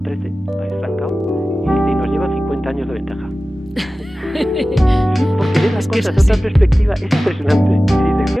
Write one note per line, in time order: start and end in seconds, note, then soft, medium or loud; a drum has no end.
0.00 1.68 G2 medium
0.00 1.68 F#3 medium
0.00 1.68 A3 medium
0.00 1.68 B3 medium
0.00 1.29 D4 medium
0.48 0.70 B4 soft
0.48 0.70 D5 medium
0.71 0.87 G4 soft
0.71 0.87 B4 medium
0.87 1.10 F#4 medium
0.87 1.09 A4 medium
1.10 1.26 E4 medium
1.10 1.26 G4 medium
1.28 1.50 D4 medium
1.28 1.49 F#4 medium
1.50 1.87 E4 soft
1.50 1.87 G4 soft
1.64 3.14 C2 medium
1.64 3.15 E3 medium
1.64 3.15 G3 medium
1.64 2.02 G4 loud
1.68 3.16 B3 medium
1.68 3.17 D4 medium
2.06 2.64 G4 medium
4.23 4.39 E4 medium
4.23 4.38 G4 medium
4.40 4.62 F#4 medium
4.40 4.61 A4 medium
4.63 5.00 G4 soft
4.63 4.99 B4 medium
4.76 6.26 G2 medium
4.76 6.26 F#3 medium
4.76 6.27 A3 medium
4.76 5.14 F#4 loud
4.76 kick loud
4.76 closed hi-hat medium
4.80 6.28 B3 medium
4.80 6.28 D4 medium
5.16 5.76 A4 medium
5.16 closed hi-hat medium
5.41 snare soft
5.55 finger snap medium
5.55 snare loud
5.55 closed hi-hat medium
5.93 closed hi-hat medium
6.18 kick medium
6.33 closed hi-hat medium
6.55 kick medium
6.72 kick medium
6.72 closed hi-hat soft
6.96 closed hi-hat soft
7.11 finger snap medium
7.11 snare loud
7.11 closed hi-hat medium
7.47 7.86 G2 medium
7.47 7.86 F#3 medium
7.47 7.87 A3 medium
7.47 closed hi-hat medium
7.51 7.88 B3 medium
7.51 7.89 D4 medium
7.87 8.37 C2 medium
7.87 8.37 E3 medium
7.87 8.37 G3 medium
7.87 8.25 G4 loud
7.87 closed hi-hat medium
7.91 8.37 B3 medium
7.91 8.37 D4 medium
8.27 8.37 G4 medium
8.27 closed hi-hat medium